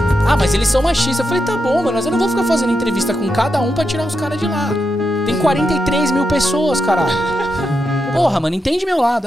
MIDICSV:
0, 0, Header, 1, 5, 480
1, 0, Start_track
1, 0, Tempo, 574163
1, 803, Time_signature, 4, 2, 24, 8
1, 6833, End_track
2, 0, Start_track
2, 0, Title_t, "Melodica"
2, 0, Program_c, 0, 22
2, 0, Note_on_c, 0, 70, 94
2, 331, Note_on_c, 0, 68, 94
2, 335, Note_off_c, 0, 70, 0
2, 811, Note_on_c, 0, 70, 89
2, 828, Note_off_c, 0, 68, 0
2, 1528, Note_on_c, 0, 73, 73
2, 1548, Note_off_c, 0, 70, 0
2, 1772, Note_off_c, 0, 73, 0
2, 1773, Note_on_c, 0, 70, 86
2, 2499, Note_on_c, 0, 68, 77
2, 2510, Note_off_c, 0, 70, 0
2, 2735, Note_on_c, 0, 66, 79
2, 2738, Note_off_c, 0, 68, 0
2, 2976, Note_off_c, 0, 66, 0
2, 2979, Note_on_c, 0, 65, 80
2, 3451, Note_on_c, 0, 66, 68
2, 3466, Note_off_c, 0, 65, 0
2, 3692, Note_on_c, 0, 68, 84
2, 3695, Note_off_c, 0, 66, 0
2, 4135, Note_off_c, 0, 68, 0
2, 4166, Note_on_c, 0, 68, 96
2, 4659, Note_on_c, 0, 70, 92
2, 4660, Note_off_c, 0, 68, 0
2, 5380, Note_on_c, 0, 73, 78
2, 5394, Note_off_c, 0, 70, 0
2, 5484, Note_off_c, 0, 73, 0
2, 5615, Note_on_c, 0, 70, 94
2, 6331, Note_on_c, 0, 68, 91
2, 6352, Note_off_c, 0, 70, 0
2, 6567, Note_off_c, 0, 68, 0
2, 6580, Note_on_c, 0, 68, 97
2, 6833, Note_off_c, 0, 68, 0
2, 6833, End_track
3, 0, Start_track
3, 0, Title_t, "Nylon-string guitar"
3, 0, Program_c, 1, 24
3, 0, Note_on_c, 1, 44, 90
3, 0, Note_on_c, 1, 63, 59
3, 0, Note_on_c, 1, 68, 73
3, 92, Note_on_c, 1, 60, 65
3, 329, Note_off_c, 1, 68, 0
3, 344, Note_on_c, 1, 68, 65
3, 567, Note_off_c, 1, 60, 0
3, 579, Note_on_c, 1, 60, 64
3, 803, Note_off_c, 1, 44, 0
3, 817, Note_on_c, 1, 46, 75
3, 854, Note_off_c, 1, 63, 0
3, 858, Note_off_c, 1, 60, 0
3, 861, Note_off_c, 1, 68, 0
3, 1064, Note_on_c, 1, 61, 54
3, 1303, Note_on_c, 1, 70, 58
3, 1539, Note_on_c, 1, 65, 49
3, 1773, Note_on_c, 1, 58, 60
3, 2003, Note_off_c, 1, 70, 0
3, 2013, Note_on_c, 1, 70, 59
3, 2247, Note_off_c, 1, 65, 0
3, 2257, Note_on_c, 1, 65, 55
3, 2491, Note_off_c, 1, 61, 0
3, 2494, Note_on_c, 1, 61, 55
3, 2730, Note_off_c, 1, 46, 0
3, 2742, Note_on_c, 1, 44, 83
3, 2776, Note_off_c, 1, 58, 0
3, 2776, Note_off_c, 1, 70, 0
3, 2778, Note_off_c, 1, 65, 0
3, 2979, Note_off_c, 1, 61, 0
3, 2982, Note_on_c, 1, 61, 55
3, 3217, Note_on_c, 1, 68, 58
3, 3449, Note_on_c, 1, 63, 53
3, 3690, Note_on_c, 1, 56, 60
3, 3921, Note_off_c, 1, 68, 0
3, 3931, Note_on_c, 1, 68, 62
3, 4167, Note_off_c, 1, 63, 0
3, 4177, Note_on_c, 1, 63, 53
3, 4408, Note_off_c, 1, 56, 0
3, 4423, Note_on_c, 1, 54, 73
3, 4456, Note_off_c, 1, 68, 0
3, 4459, Note_off_c, 1, 63, 0
3, 4462, Note_off_c, 1, 44, 0
3, 4654, Note_off_c, 1, 54, 0
3, 4664, Note_on_c, 1, 54, 85
3, 4904, Note_off_c, 1, 61, 0
3, 4908, Note_on_c, 1, 61, 60
3, 5145, Note_on_c, 1, 70, 62
3, 5383, Note_on_c, 1, 66, 58
3, 5612, Note_off_c, 1, 61, 0
3, 5615, Note_on_c, 1, 61, 65
3, 5846, Note_off_c, 1, 70, 0
3, 5856, Note_on_c, 1, 70, 62
3, 6087, Note_off_c, 1, 66, 0
3, 6097, Note_on_c, 1, 66, 53
3, 6337, Note_on_c, 1, 49, 81
3, 6379, Note_off_c, 1, 66, 0
3, 6379, Note_off_c, 1, 70, 0
3, 6383, Note_off_c, 1, 54, 0
3, 6557, Note_off_c, 1, 49, 0
3, 6568, Note_on_c, 1, 49, 81
3, 6806, Note_off_c, 1, 61, 0
3, 6833, Note_off_c, 1, 49, 0
3, 6833, End_track
4, 0, Start_track
4, 0, Title_t, "Upright bass"
4, 0, Program_c, 2, 32
4, 89, Note_on_c, 2, 32, 110
4, 772, Note_off_c, 2, 32, 0
4, 6833, End_track
5, 0, Start_track
5, 0, Title_t, "Drums"
5, 70, Note_on_c, 9, 82, 56
5, 88, Note_on_c, 9, 36, 89
5, 153, Note_off_c, 9, 82, 0
5, 172, Note_off_c, 9, 36, 0
5, 186, Note_on_c, 9, 82, 46
5, 210, Note_off_c, 9, 82, 0
5, 210, Note_on_c, 9, 82, 59
5, 294, Note_off_c, 9, 82, 0
5, 306, Note_on_c, 9, 82, 68
5, 331, Note_on_c, 9, 38, 102
5, 339, Note_off_c, 9, 82, 0
5, 339, Note_on_c, 9, 82, 80
5, 415, Note_off_c, 9, 38, 0
5, 422, Note_off_c, 9, 82, 0
5, 423, Note_on_c, 9, 82, 50
5, 446, Note_off_c, 9, 82, 0
5, 446, Note_on_c, 9, 82, 45
5, 530, Note_off_c, 9, 82, 0
5, 567, Note_on_c, 9, 82, 39
5, 651, Note_off_c, 9, 82, 0
5, 662, Note_on_c, 9, 82, 49
5, 700, Note_off_c, 9, 82, 0
5, 700, Note_on_c, 9, 82, 58
5, 783, Note_off_c, 9, 82, 0
5, 6833, End_track
0, 0, End_of_file